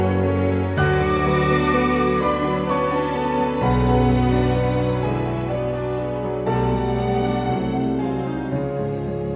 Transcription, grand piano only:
0.00 0.72 F#2 medium
0.00 0.50 F#3 medium
0.00 0.23 C#4 medium
0.00 0.79 F#4 medium
0.00 0.78 G#4 medium
0.00 0.79 A4 medium
0.00 0.78 B4 medium
0.00 0.79 C#5 medium
0.00 0.78 F#5 loud
0.00 0.79 G#5 loud
0.00 0.78 A5 loud
0.00 0.78 B5 loud
0.23 0.66 C#4 medium
0.50 0.76 F#3 medium
0.77 3.58 D2 medium
0.77 2.18 F#5 medium
0.77 2.18 D6 medium
0.77 2.17 F#6 loud
1.01 1.40 D3 medium
1.26 1.64 F#3 medium
1.50 1.88 B3 medium
1.74 2.12 B4 medium
1.98 2.35 F#4 medium
2.21 2.58 B4 medium
2.21 2.66 D5 medium
2.21 2.65 D6 loud
2.44 2.82 F#4 medium
2.67 3.05 B4 medium
2.67 3.59 C#6 loud
2.71 3.59 C#5 medium
2.91 3.29 F#4 medium
3.14 3.52 B3 medium
3.38 3.61 F#3 medium
3.61 6.43 B1 medium
3.61 4.54 B4 medium
3.61 5.00 F#5 medium
3.61 5.00 B5 loud
3.86 4.23 F#2 medium
4.08 4.46 F#3 medium
4.32 4.70 D4 medium
4.56 4.94 B4 medium
4.78 5.17 F#4 medium
5.03 5.48 G#4 medium
5.03 5.41 D5 medium
5.03 5.47 G#5 medium
5.26 5.50 F#4 medium
5.49 5.71 F#4 soft
5.49 5.88 D5 medium
5.49 5.95 F#5 medium
5.73 6.12 F#4 medium
5.98 6.37 D4 medium
6.23 6.47 F#3 medium
6.46 7.44 B1 medium
6.46 7.95 A4 medium
6.46 7.95 D5 medium
6.46 7.94 A5 medium
6.72 7.12 B2 medium
6.96 7.37 G3 medium
7.22 7.47 D4 medium
7.47 8.48 C2 medium
7.74 8.15 C3 soft
7.99 8.41 F#3 soft
7.99 8.48 G#4 soft
7.99 8.47 G#5 medium
8.26 8.52 D#4 soft
8.51 9.36 C#2 medium
8.51 9.36 F4 soft
8.51 9.36 C#5 soft
8.51 9.36 F5 medium
8.79 9.22 G#2 soft
9.05 9.36 G#3 soft

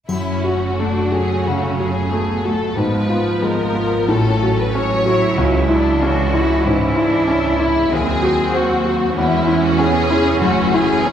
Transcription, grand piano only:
0.09 1.43 F#2 soft
0.44 1.01 F#4 soft
0.79 1.34 A3 soft
1.12 1.66 F#4 soft
1.47 2.00 C#3 soft
1.80 2.33 F#4 soft
2.11 2.65 A3 soft
2.45 2.78 F#4 soft
2.77 4.06 G#2 soft
3.09 3.63 F4 soft
3.42 3.97 G#3 soft
3.75 4.10 F4 soft
4.08 5.34 A2 soft
4.43 4.95 F#4 soft
4.75 5.26 C#4 soft
5.06 5.38 F#4 soft
5.38 6.61 C#2 soft
5.69 6.21 E4 soft
6.02 6.53 C#4 soft
6.34 6.84 E4 soft
6.65 7.16 G#2 soft
6.96 7.48 E4 soft
7.28 7.79 C#4 soft
7.59 7.92 E4 soft
7.92 9.13 D#2 soft
8.23 8.73 F#4 soft
8.53 9.04 C4 soft
8.85 9.17 F#4 soft
9.17 10.40 E2 soft
9.47 9.99 E4 soft
9.79 10.31 C#4 soft
10.10 10.43 E4 soft
10.41 11.12 F#2 medium
10.74 11.12 E4 soft
11.06 11.12 C#4 soft

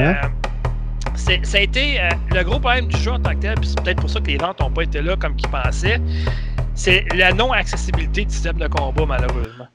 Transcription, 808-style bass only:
0.00 0.22 D#1 loud
0.23 0.63 D#1 loud
0.65 1.08 D#1 loud
1.06 1.26 A#1 medium
1.27 2.02 G#1 loud
2.00 2.17 D#2 medium
2.16 2.31 G#1 loud
2.31 2.51 G#1 loud
2.52 2.74 G#1 loud
2.73 2.93 D#2 loud
2.94 3.24 C#2 loud
3.25 3.55 C#2 loud
3.56 3.96 C#2 loud
3.98 4.38 C#2 loud
4.60 5.61 G#1 loud
5.64 5.85 G#1 loud
5.85 6.25 D#2 loud
6.27 6.57 D#1 loud
6.58 6.88 D#1 loud
6.90 7.30 D#1 loud
7.31 7.74 D#1 loud
7.73 7.93 A#1 loud
7.94 8.68 G#1 loud
8.67 8.84 D#2 loud
8.82 8.97 G#1 loud
8.98 9.18 G#1 loud
9.19 9.41 G#1 loud
9.39 9.45 D#2 loud

